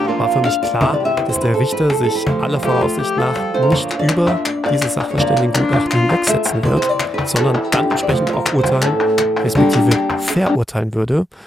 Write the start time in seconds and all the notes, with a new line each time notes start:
Already playing: A#3 D4 A#4
0.03 F3 A#3 D4 F4
0.08 A#2 F3 A#3 D4 F4
0.44 F5, muted nylon-string guitar stroke, cajon slap
0.62 A#3 D4 F4 D5, cajon slap
0.80 C3 E3 G3 C4 E4 E5, cajon bass
0.94 D5
1.00 G4
1.05 E5
1.17 E3 G3 C4 E4, cajon slap
1.29 C5
1.36 E3 G3 C4 E4, cajon bass, cajon slap
1.41 B4
1.54 A4, muted nylon-string guitar stroke
1.72 G3 C4 E4 B4, cajon slap
1.90 A4, cajon slap
2.04 A4
2.08 G3 C4 E4, cajon slap
2.15 B4
2.26 F2 C3 F3 A3 C4 F4 C5, cajon bass
2.46 F4
2.63 F3 A3 C4 F4 G4, cajon slap
2.81 F3 A3 C4 F4, cajon bass, cajon slap
2.99 G4, muted nylon-string guitar stroke
3.18 F3 A3 C4 F4 A4
3.36 G3, cajon slap
3.54 F3 A3 C4 F4 C5, cajon slap
3.63 A#4
3.72 A#2 F3 A#3 D4 F4 C#5, cajon bass
3.91 A#3 D4 F4, clap
3.99 D5
4.09 F3 A#3 D4 F4, cajon slap, clap
4.26 A#3 D4 F4 E5, cajon bass, cajon slap
4.45 D5, muted nylon-string guitar stroke, clap
4.64 A#3 D4 F4 D5
4.81 cajon slap, clap
5.01 clap
5.10 C#5
5.18 A#2 F3 A#3 D4 F4 D5, cajon bass
5.36 A#3 D4 F4, clap
5.54 F3 A#3 D4 F4, cajon slap, clap
5.73 A#3 D4 F4, cajon bass
5.91 F4, muted nylon-string guitar stroke, clap
6.09 A#3 D4 F4, cajon slap, clap
6.27 A3 E5, cajon slap, clap
6.46 A#3 C#5, clap
6.63 C3 E3 G3 C4 E4 D5, cajon bass
6.77 C5
6.82 G3 C4 E4, clap
6.89 D5
7.00 E3, muted nylon-string guitar stroke, cajon slap, clap
7.14 B4
7.18 G3 C4 E4, cajon bass, clap
7.36 C3 E3 G3 C4 E4 A4, clap
7.55 G3 C4 E4
7.64 G4
7.73 D3 G4, muted nylon-string guitar stroke, cajon slap, clap
7.90 E3 G3 C4 E4 D5, clap
8.03 D5
8.09 F2 C3 F3 A3 C4 F4 C5, cajon bass
8.27 F3 A3 C4 F4, clap
8.33 A#4
8.45 F3, muted nylon-string guitar stroke, cajon slap, clap
8.59 C5
8.64 F3 G3 A3 C4 F4, cajon bass
8.82 A2 E3 A3 C#4 E4 A4, clap
9.00 A3 C#4 E4, cajon slap, clap
9.18 E3, muted nylon-string guitar stroke, cajon slap, clap
9.37 A3 C#4 E4, cajon slap, clap
9.55 G2 D3 G3 A#3 D4 G4, cajon bass
9.73 G3 A#3 D4 G4, clap
9.91 G3 A#3 D4 G4, cajon slap, clap
10.10 cajon bass, cajon slap
10.28 muted nylon-string guitar stroke, clap
10.47 G3 A#3 D4 G4